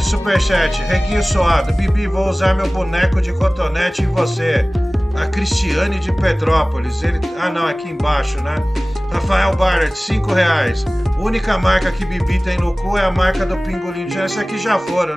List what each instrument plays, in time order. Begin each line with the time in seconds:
Already playing: 808-style bass D#1, grand piano D#3 A#3 G4, string section D#3 G3 A#3 G4, violin section C5, clean electric guitar A#5
0.04 kick, closed hi-hat
0.10 closed hi-hat
0.16 violin section C#5, closed hi-hat
0.35 808-style bass D#1, violin section D#5, clean electric guitar C6, kick, closed hi-hat
0.54 clean electric guitar A#5, closed hi-hat
0.74 clean electric guitar G#5, closed hi-hat
0.93 808-style bass D#1, clean electric guitar G5, kick
1.11 808-style bass D#1, clean electric guitar F5, kick, closed hi-hat
1.31 808-style bass D#1, clean electric guitar D#5, kick
1.40 kick
1.50 808-style bass G1, clean electric guitar F5, kick, closed hi-hat
1.55 closed hi-hat
1.60 closed hi-hat
1.64 closed hi-hat
1.69 808-style bass D#1, kick, open hi-hat
1.79 kick
1.88 808-style bass A#1, clean electric guitar G#4, kick
2.07 clean electric guitar G4
2.26 808-style bass F2, clean electric guitar G#4
2.45 808-style bass A#1, clean electric guitar A#4, kick
2.64 snare, clap
2.74 808-style bass G#1
2.84 clean electric guitar G#4
3.03 808-style bass A#1, clean electric guitar A#4, kick
3.12 808-style bass A#1, kick
3.32 808-style bass F2
3.40 808-style bass A#1, clean electric guitar C5, kick
3.61 clean electric guitar A#4
3.79 clean electric guitar G#4
3.98 808-style bass A#2, clean electric guitar G4, kick
4.17 clean electric guitar F4, snare, clap
4.37 clean electric guitar G4
4.56 808-style bass A#1, kick
4.75 808-style bass A#1, clean electric guitar F4, kick
4.94 808-style bass C#2, clean electric guitar G#4, kick
5.14 clean electric guitar G4
5.33 clean electric guitar G#4
5.51 808-style bass C#2, clean electric guitar A#4, kick
5.70 snare, clap
5.90 clean electric guitar G#4
6.09 808-style bass C#2, clean electric guitar A#4, kick
6.18 808-style bass G#2, kick
6.47 808-style bass C#2, clean electric guitar C5, kick
6.66 clean electric guitar A#4
6.85 clean electric guitar G#4
7.04 808-style bass C#2, clean electric guitar G4, kick
7.23 clean electric guitar F4, snare, clap
7.43 clean electric guitar D#4
7.62 clean electric guitar F4
8.00 808-style bass G#1, clean electric guitar G#4, kick, closed hi-hat
8.19 clean electric guitar G4
8.38 808-style bass D#2, clean electric guitar G#4, closed hi-hat
8.57 808-style bass G#1, clean electric guitar A#4, kick
8.76 snare, clap, closed hi-hat
8.86 808-style bass G1
8.95 clean electric guitar G#4, closed hi-hat
9.14 808-style bass G#1, clean electric guitar A#4, kick, closed hi-hat
9.21 808-style bass G#1, kick, closed hi-hat
9.27 closed hi-hat
9.34 closed hi-hat
9.43 808-style bass D#2
9.52 808-style bass G#1, clean electric guitar C5, kick, closed hi-hat
9.72 clean electric guitar A#4, closed hi-hat
9.77 closed hi-hat
9.81 closed hi-hat
9.86 closed hi-hat
9.91 clean electric guitar G#4, closed hi-hat
10.10 808-style bass G#2, clean electric guitar G4, kick
10.29 clean electric guitar F4, snare, clap, closed hi-hat
10.48 clean electric guitar G4
10.67 808-style bass G#1, kick, closed hi-hat
10.86 808-style bass G#1, clean electric guitar F4, kick, open hi-hat
11.06 808-style bass D#1, clean electric guitar G#4, kick, closed hi-hat
11.25 clean electric guitar G4
11.44 clean electric guitar G#4, closed hi-hat
11.63 808-style bass D#1, clean electric guitar A#4, kick
11.82 snare, clap, closed hi-hat
12.01 clean electric guitar G#4, closed hi-hat
12.20 808-style bass D#1, clean electric guitar A#4, kick, closed hi-hat
12.27 808-style bass A#1, kick, closed hi-hat
12.33 closed hi-hat
12.39 closed hi-hat
12.58 808-style bass D#1, clean electric guitar C5, kick, closed hi-hat
12.77 clean electric guitar A#4, closed hi-hat
12.97 clean electric guitar G#4, closed hi-hat
13.16 808-style bass D#1, clean electric guitar G4, kick
13.35 clean electric guitar F4, snare, clap, closed hi-hat
13.44 808-style bass F1
13.54 clean electric guitar D#4
13.59 808-style bass D#1
13.73 clean electric guitar F4
14.06 grand piano C#3
14.11 grand piano A#3, clean electric guitar G#4, closed hi-hat
14.17 grand piano F4
14.31 clean electric guitar G4
14.49 clean electric guitar G#4, closed hi-hat
14.69 clean electric guitar A#4
14.87 snare, clap, closed hi-hat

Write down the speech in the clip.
superchat, Reguinho Suado. Bibi, vou usar meu boneco de cotonete em você. A Cristiane de Petrópolis. Ele... Ah, não, aqui embaixo, né? Rafael Barrett, 5 reais. Única marca que Bibi tem no cu é a marca do Pingolim. Já, esse aqui já foram,